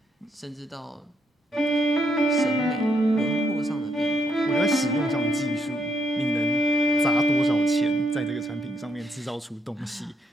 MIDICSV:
0, 0, Header, 1, 2, 480
1, 0, Start_track
1, 0, Tempo, 405954
1, 1100, Time_signature, 6, 3, 24, 8
1, 3494, Tempo, 392670
1, 5894, Tempo, 374532
1, 8294, Tempo, 354820
1, 11573, End_track
2, 0, Start_track
2, 0, Title_t, "Viola da gamba"
2, 0, Program_c, 0, 42
2, 1814, Note_on_c, 0, 62, 82
2, 2321, Note_on_c, 0, 64, 82
2, 2339, Note_off_c, 0, 62, 0
2, 2563, Note_on_c, 0, 62, 83
2, 2581, Note_off_c, 0, 64, 0
2, 2814, Note_on_c, 0, 60, 79
2, 2831, Note_off_c, 0, 62, 0
2, 3052, Note_on_c, 0, 59, 83
2, 3070, Note_off_c, 0, 60, 0
2, 3273, Note_off_c, 0, 59, 0
2, 3298, Note_on_c, 0, 57, 67
2, 3760, Note_on_c, 0, 62, 76
2, 3778, Note_off_c, 0, 57, 0
2, 3992, Note_off_c, 0, 62, 0
2, 4711, Note_on_c, 0, 62, 82
2, 5153, Note_off_c, 0, 62, 0
2, 5168, Note_on_c, 0, 64, 88
2, 5389, Note_off_c, 0, 64, 0
2, 5397, Note_on_c, 0, 62, 92
2, 5644, Note_on_c, 0, 60, 83
2, 5663, Note_off_c, 0, 62, 0
2, 5886, Note_off_c, 0, 60, 0
2, 5901, Note_on_c, 0, 62, 76
2, 5999, Note_off_c, 0, 62, 0
2, 6007, Note_on_c, 0, 64, 73
2, 6125, Note_off_c, 0, 64, 0
2, 6140, Note_on_c, 0, 62, 73
2, 6649, Note_off_c, 0, 62, 0
2, 6866, Note_on_c, 0, 62, 88
2, 10776, Note_off_c, 0, 62, 0
2, 11573, End_track
0, 0, End_of_file